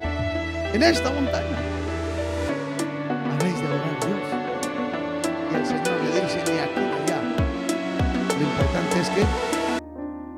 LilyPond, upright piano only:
\new Staff \with { instrumentName = "Upright piano" } { \time 4/4 \key e \dorian \tempo 4 = 98 d'8 e'8 g'8 b'8 d''8 d'8 e'8 d''8 | cis'8 d'8 fis'8 a'8 cis''8 a'8 fis'8 d'8 | d'8 e'8 g'8 b'8 d''8 b'8 g'8 e'8 | cis'8 e'8 fis'8 a'8 cis''8 a'8 fis'8 e'8 | }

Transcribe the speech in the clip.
En esta montaña habéis de adorar a Dios. Y el Señor le dice, ni aquí ni allá. Lo importante es que